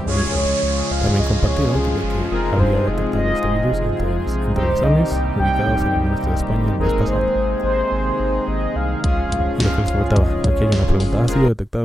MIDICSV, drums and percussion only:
0, 0, Header, 1, 2, 480
1, 0, Start_track
1, 0, Tempo, 560748
1, 58, Time_signature, 4, 2, 24, 8
1, 9829, End_track
2, 0, Start_track
2, 0, Title_t, "Drums"
2, 7738, Note_on_c, 9, 36, 97
2, 7738, Note_on_c, 9, 42, 67
2, 7823, Note_off_c, 9, 42, 0
2, 7824, Note_off_c, 9, 36, 0
2, 7980, Note_on_c, 9, 42, 81
2, 8066, Note_off_c, 9, 42, 0
2, 8219, Note_on_c, 9, 38, 116
2, 8219, Note_on_c, 9, 42, 75
2, 8304, Note_off_c, 9, 38, 0
2, 8305, Note_off_c, 9, 42, 0
2, 8459, Note_on_c, 9, 42, 76
2, 8544, Note_off_c, 9, 42, 0
2, 8698, Note_on_c, 9, 36, 92
2, 8701, Note_on_c, 9, 42, 85
2, 8784, Note_off_c, 9, 36, 0
2, 8786, Note_off_c, 9, 42, 0
2, 8938, Note_on_c, 9, 36, 100
2, 8939, Note_on_c, 9, 42, 76
2, 9023, Note_off_c, 9, 36, 0
2, 9024, Note_off_c, 9, 42, 0
2, 9178, Note_on_c, 9, 38, 115
2, 9179, Note_on_c, 9, 42, 73
2, 9264, Note_off_c, 9, 38, 0
2, 9265, Note_off_c, 9, 42, 0
2, 9417, Note_on_c, 9, 46, 71
2, 9503, Note_off_c, 9, 46, 0
2, 9657, Note_on_c, 9, 42, 70
2, 9743, Note_off_c, 9, 42, 0
2, 9829, End_track
0, 0, End_of_file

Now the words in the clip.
mamíferos. También compartieron de que había detectado este virus entre, entre bisones ubicados en el noreste de España el mes pasado. Y lo que les comentaba, aquí hay una pregunta, ¿ha sido detectado